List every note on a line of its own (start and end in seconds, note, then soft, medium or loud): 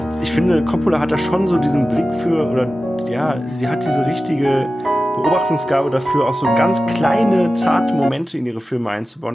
0.00 3.19 D#2 medium
0.00 2.34 A#4 medium
0.00 1.73 D#5 medium
0.33 1.52 A#2 soft
0.73 2.34 D#3 soft
1.14 1.94 F#3 soft
1.14 1.51 A#5 medium
1.54 2.38 A#2 soft
1.54 1.73 F#5 medium
1.74 1.94 D#5 medium
1.96 2.81 F#3 soft
1.96 2.36 F5 medium
2.39 3.21 A#2 soft
2.39 2.79 D#5 medium
2.82 3.22 F#3 soft
2.82 3.21 C#5 soft
3.23 6.42 B2 medium
3.64 5.22 F#3 soft
3.64 3.85 F5 medium
3.86 4.84 D#5 soft
3.86 4.47 F#5 medium
4.05 5.62 D#4 soft
4.45 5.64 F#4 soft
4.45 4.84 G#5 medium
4.85 6.42 G#4 medium
4.85 5.25 D#5 medium
4.85 6.43 G#5 medium
4.85 5.27 B5 medium
5.24 6.43 D#5 medium
5.24 6.43 F#5 medium
5.24 6.08 A#5 loud
5.65 6.44 F#4 soft
6.05 6.47 B5 medium
6.45 8.10 A#2 medium
6.45 7.03 C#5 medium
6.45 7.03 F5 medium
6.45 7.06 A#5 medium
6.86 8.10 F3 soft
7.03 8.02 C#5 medium
7.03 8.00 F5 medium
7.03 7.59 G#5 medium
7.24 8.10 A#3 soft
7.62 8.10 C#4 medium
7.62 8.03 F#5 medium
8.02 8.10 F4 medium
8.02 8.10 C#5 soft
8.02 8.10 F5 medium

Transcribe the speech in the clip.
ich finde, Coppola hat da schon so diesen Blick für, oder ja, sie hat diese richtige Beobachtungsgabe dafür, auch so ganz kleine, zarte Momente in ihre Filme einzubauen.